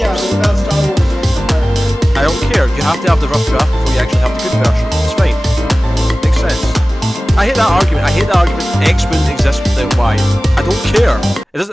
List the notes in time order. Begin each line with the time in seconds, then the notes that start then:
Already playing: A#3 D5 F5 A5 C6
0.05 G3 A#3 C4 F4 A4 C5, cross-stick, closed hi-hat
0.18 open hi-hat
0.31 G2 G3 A#3 C4 D4 F4 A#4, closed hi-hat
0.44 G5, kick, clap, closed hi-hat, ride
0.57 G3 A#3 C4 F4 C5, closed hi-hat
0.71 D2 G5, open hi-hat
0.84 A#4, closed hi-hat
0.97 G1 G3 A#3 C4 F4 G4 A4 C5, kick, closed hi-hat, ride
1.10 closed hi-hat
1.23 G2 G4, kick, open hi-hat
1.36 G1 G3 A#3 C4 D4 F4 A5, closed hi-hat
1.49 A#4, kick, clap, closed hi-hat, ride
1.63 G1 G5
1.75 G3 A#3 C4 F4 A4 G5, open hi-hat
1.89 closed hi-hat
2.02 G1 A#4, kick, closed hi-hat, ride
2.15 G3 A#3 C4 F4 A4 C5, cross-stick, closed hi-hat
2.28 open hi-hat
2.41 G1 G3 A#3 C4 D4 F4 A#4, closed hi-hat
2.54 G5, kick, clap, closed hi-hat, ride
2.68 G3 A#3 C4 F4 C5, closed hi-hat
2.81 G2 G5, open hi-hat
2.94 A#4, cross-stick, closed hi-hat
3.07 A1 G3 A3 C4 D#4 A4 G5, kick, closed hi-hat, ride
3.21 closed hi-hat
3.34 A2 A4, open hi-hat
3.46 A1 G3 A3 C4 D#4 A4, closed hi-hat
3.60 C5, kick, clap, closed hi-hat, ride
3.73 A1 A5
3.86 G3 A3 C4 D#4 A4 A5, open hi-hat
4.00 cross-stick, closed hi-hat
4.13 C5 D#5, kick, closed hi-hat, ride
4.26 G3 A3 C4 D#4 A4 D5, cross-stick, closed hi-hat
4.39 open hi-hat
4.52 A2 G3 A3 C4 D#4 C5, closed hi-hat
4.65 A5, kick, clap, closed hi-hat, ride
4.78 G3 A3 C4 D#4 D#5, closed hi-hat
4.92 D#2 A5, open hi-hat
5.05 C5, closed hi-hat
5.18 A1 G3 A3 C4 D#4 A4 D5 F5, kick, closed hi-hat, ride
5.31 closed hi-hat
5.44 A2 A4, kick, open hi-hat
5.57 A1 G3 A3 C4 D#4 A4, closed hi-hat
5.70 C5, kick, clap, closed hi-hat, ride
5.84 A1 A5
5.96 G3 A3 C4 D#4 A4 A5, open hi-hat
6.10 cross-stick, closed hi-hat
6.23 A1 C5, kick, closed hi-hat, ride
6.36 G3 A3 C4 D#4 A4 D5, cross-stick, closed hi-hat
6.49 open hi-hat
6.62 A1 G3 A3 C4 D#4 C5, closed hi-hat
6.76 A5, kick, clap, closed hi-hat, ride
6.89 G3 A3 C4 D#4 G4, closed hi-hat
7.02 A2 A5, open hi-hat
7.15 G3 A3 C4 D#4 C5, closed hi-hat
7.28 G1 G3 A#3 C4 F4 G4 A4 A5, kick, closed hi-hat, ride
7.42 closed hi-hat
7.55 G2 G4 C5, open hi-hat
7.68 G1 G3 A#3 C4 D4 F4 A4, closed hi-hat
7.81 D5, kick, clap, closed hi-hat, ride
7.94 G1 G5
8.07 G3 A#3 C4 F4 A4 G5, open hi-hat
8.21 cross-stick, closed hi-hat
8.34 A#4 F5, kick, closed hi-hat, ride
8.46 G3 A#3 C4 F4 A4 C5, cross-stick, closed hi-hat
8.60 open hi-hat
8.73 G2 G3 A#3 C4 D4 F4 A#4, closed hi-hat
8.86 G5, kick, clap, closed hi-hat, ride
8.99 G3 A#3 C4 F4 C5, closed hi-hat
9.13 D2 G5, open hi-hat
9.26 A#4, closed hi-hat
9.39 G1 G3 A#3 C4 F4 G4 A4 D5 D6, kick, closed hi-hat, ride
9.52 closed hi-hat
9.65 G2 G4, kick, open hi-hat
9.78 G1 G3 A#3 C4 D4 F4 A5, closed hi-hat
9.91 C5, kick, clap, closed hi-hat, ride
10.05 G1 G5
10.18 G3 A#3 C4 F4 A4 G5, open hi-hat
10.31 closed hi-hat
10.44 G1 A#4, kick, closed hi-hat, ride
10.57 G3 A#3 C4 F4 A4 C5, cross-stick, closed hi-hat
10.71 open hi-hat
10.84 G1 G3 A#3 C4 D4 F4 A#4, closed hi-hat
10.97 G5, kick, clap, closed hi-hat, ride
11.10 G3 A#3 C4 F4 C5, closed hi-hat
11.23 G2 G5, open hi-hat
11.36 A#4, cross-stick, closed hi-hat